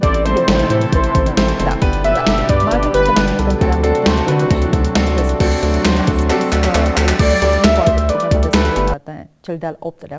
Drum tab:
CC |----------------|----------------|----------------|x---------------|
HH |xxxxxxxxxxxxxxxx|xxxxxxxxxxxxxxxx|xxxxxxxxxxxxxxxx|xxxxxxxxxxxxxxxx|
CP |----------------|----------------|----------------|----x---x-xxx-xx|
SD |----o-------o---|----o-------o---|----o-------o---|----o-----------|
BD |o-------o-o-----|o-----o---------|o-------o-o-----|o-----o---------|

CC |x---------------|
HH |xxxxxxxxxxxxxxxx|
CP |----x-------x---|
SD |----o-------o---|
BD |o-----o---o-----|